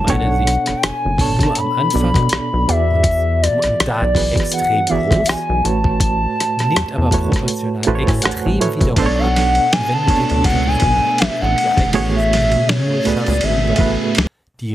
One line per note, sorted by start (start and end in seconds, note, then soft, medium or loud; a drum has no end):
0.00 0.11 A5 loud
0.07 0.57 B1 loud
0.07 1.00 B2 medium
0.07 1.01 B3 medium
0.07 1.01 D4 medium
0.07 1.01 A4 medium
0.07 1.01 C#5 medium
0.07 0.78 F#5 medium
0.07 kick loud
0.07 closed hi-hat medium
0.47 cross-stick soft
0.47 closed hi-hat medium
0.66 0.74 F#1 soft
0.66 cross-stick soft
0.66 closed hi-hat soft
0.77 0.84 G5 medium
0.83 0.92 F#1 soft
0.83 1.21 G#5 loud
0.83 cross-stick loud
0.83 closed hi-hat medium
1.05 1.36 F#1 medium
1.18 1.81 B2 medium
1.18 1.81 B3 medium
1.18 1.82 D4 medium
1.18 1.82 A4 medium
1.18 1.82 C#5 medium
1.18 1.59 A5 loud
1.18 kick medium
1.18 open hi-hat soft
1.39 kick medium
1.39 cross-stick soft
1.39 closed hi-hat soft
1.55 2.70 B5 loud
1.55 closed hi-hat medium
1.90 2.55 B2 medium
1.90 2.56 B3 medium
1.90 2.56 D4 medium
1.90 closed hi-hat medium
1.95 2.12 B1 medium
1.95 2.56 A4 medium
1.95 2.56 D5 medium
2.14 2.28 B2 medium
2.14 kick medium
2.14 cross-stick soft
2.14 closed hi-hat soft
2.29 2.40 B1 soft
2.29 cross-stick loud
2.29 closed hi-hat medium
2.53 2.66 B1 medium
2.67 3.48 E2 loud
2.67 3.89 E3 medium
2.67 3.89 B3 medium
2.67 3.89 F#4 medium
2.67 3.89 G#4 medium
2.67 3.90 D5 medium
2.67 3.44 E5 loud
2.67 closed hi-hat medium
3.04 kick loud
3.04 closed hi-hat medium
3.42 4.53 D5 loud
3.42 cross-stick soft
3.42 closed hi-hat medium
3.62 3.70 B1 soft
3.62 cross-stick soft
3.62 closed hi-hat soft
3.80 3.88 B1 soft
3.80 cross-stick loud
3.80 closed hi-hat medium
4.01 4.32 B1 medium
4.15 4.77 E3 medium
4.15 4.78 B3 medium
4.15 4.78 F#4 medium
4.15 4.78 G#4 medium
4.15 4.78 B4 medium
4.15 kick medium
4.15 open hi-hat soft
4.36 kick medium
4.36 closed hi-hat soft
4.40 cross-stick soft
4.52 4.91 F#5 medium
4.52 closed hi-hat medium
4.87 5.52 E3 medium
4.87 5.52 B3 medium
4.87 5.52 F#4 medium
4.87 5.29 E5 medium
4.87 closed hi-hat medium
4.91 4.99 G#1 soft
4.91 5.52 G#4 medium
4.91 5.52 D5 medium
5.11 5.24 G#1 loud
5.11 kick medium
5.11 cross-stick soft
5.11 closed hi-hat soft
5.26 5.36 B1 soft
5.26 5.65 G#5 loud
5.26 cross-stick loud
5.26 closed hi-hat medium
5.49 5.62 B1 medium
5.63 6.27 A1 loud
5.63 6.85 A2 medium
5.63 6.85 A3 medium
5.63 6.85 F#4 medium
5.63 6.86 B4 medium
5.63 6.86 C#5 medium
5.63 8.22 A5 loud
5.63 closed hi-hat medium
5.84 kick medium
6.00 kick loud
6.00 closed hi-hat medium
6.40 cross-stick soft
6.40 closed hi-hat medium
6.59 cross-stick soft
6.59 closed hi-hat soft
6.76 6.84 E2 soft
6.76 cross-stick loud
6.76 closed hi-hat medium
6.98 7.28 E2 medium
7.11 7.74 A2 medium
7.11 7.74 A3 medium
7.11 7.74 F#4 medium
7.11 7.75 B4 medium
7.11 7.75 C#5 medium
7.11 kick medium
7.11 closed hi-hat medium
7.32 kick loud
7.32 closed hi-hat soft
7.36 cross-stick soft
7.48 closed hi-hat medium
7.83 8.48 A2 medium
7.83 8.48 A3 medium
7.83 closed hi-hat medium
7.87 8.04 A1 medium
7.87 8.49 F#4 medium
7.87 8.49 B4 medium
7.87 7.94 C5 medium
7.87 8.06 A5 medium
7.95 8.53 C#5 loud
8.07 8.21 A2 loud
8.07 8.22 G#5 medium
8.07 kick medium
8.07 cross-stick soft
8.07 closed hi-hat soft
8.22 8.33 A1 soft
8.22 8.57 F#5 medium
8.22 cross-stick loud
8.22 closed hi-hat medium
8.46 8.58 A1 medium
8.60 8.91 A2 medium
8.60 8.91 A3 medium
8.60 8.91 F#4 medium
8.60 8.92 B4 medium
8.60 8.92 C#5 medium
8.60 8.95 E5 medium
8.60 closed hi-hat medium
8.81 8.95 F#1 medium
8.81 kick medium
8.81 closed hi-hat soft
8.96 9.59 B1 loud
8.96 9.90 B2 medium
8.96 11.90 A3 medium
8.96 11.90 B3 medium
8.96 9.90 B3 medium
8.96 11.89 D4 medium
8.96 9.90 D4 medium
8.96 9.90 A4 medium
8.96 9.05 C5 medium
8.96 9.20 D5 loud
8.96 kick loud
8.96 ride medium
9.06 9.94 C#5 loud
9.19 9.74 F#5 loud
9.36 snare soft
9.36 ride medium
9.55 ride soft
9.72 9.94 G#5 loud
9.72 finger snap medium
9.72 snare loud
9.72 ride medium
9.93 10.44 A5 loud
10.07 10.17 D2 soft
10.07 11.30 B2 medium
10.07 11.30 B3 medium
10.07 11.30 D4 medium
10.07 11.30 A4 medium
10.07 11.31 C#5 medium
10.07 kick medium
10.07 ride medium
10.30 10.43 D2 medium
10.30 ride soft
10.44 10.76 C#2 loud
10.44 10.69 F#5 loud
10.44 kick medium
10.44 ride medium
10.68 11.21 G#5 loud
10.80 11.00 B1 medium
10.80 kick loud
10.80 ride medium
11.18 11.29 A1 soft
11.18 11.41 E5 loud
11.18 finger snap loud
11.18 snare loud
11.18 ride medium
11.42 11.55 A1 medium
11.42 11.90 F#5 loud
11.58 ride medium
11.77 11.96 E1 medium
11.77 kick medium
11.77 ride soft
11.93 12.56 A1 loud
11.93 12.86 A2 medium
11.93 14.27 C#3 medium
11.93 14.27 A3 loud
11.93 12.86 A3 medium
11.93 12.86 B3 medium
11.93 12.86 F#4 medium
11.93 14.27 G#4 medium
11.93 12.86 G#4 loud
11.93 12.87 C#5 loud
11.93 12.04 F#5 medium
11.93 ride medium
12.16 12.69 E5 loud
12.33 snare soft
12.33 ride medium
12.52 ride soft
12.68 12.99 C#5 medium
12.68 finger snap loud
12.68 snare loud
12.68 ride medium
12.99 13.07 C#5 medium
13.04 13.14 C#2 medium
13.04 13.66 A2 medium
13.04 13.67 A3 medium
13.04 13.67 B3 medium
13.04 13.67 F#4 medium
13.04 13.67 G#4 medium
13.04 13.67 B4 medium
13.04 13.45 D5 medium
13.04 ride medium
13.26 13.40 C#2 loud
13.26 ride soft
13.41 13.73 G#1 medium
13.41 14.16 E5 medium
13.41 ride medium
13.76 13.97 A1 loud
13.76 14.27 A2 medium
13.76 14.27 A3 medium
13.76 14.27 B3 medium
13.76 14.27 F#4 medium
13.76 14.27 G#4 medium
13.76 kick loud
13.76 ride medium
13.80 14.27 B4 medium
14.15 14.27 C#2 loud
14.15 finger snap loud
14.15 snare loud
14.15 ride medium